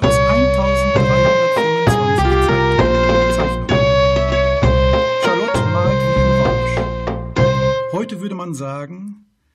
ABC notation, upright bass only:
X:1
M:6/8
L:1/8
Q:3/8=65
K:none
V:1 name="Upright bass" clef=bass
C,,3 C,, z2 | G,, C,, C,, _B,,,3 | C,,3 C,, z2 | G,, C,, C,, _B,,,3 |
C,, z4 z |]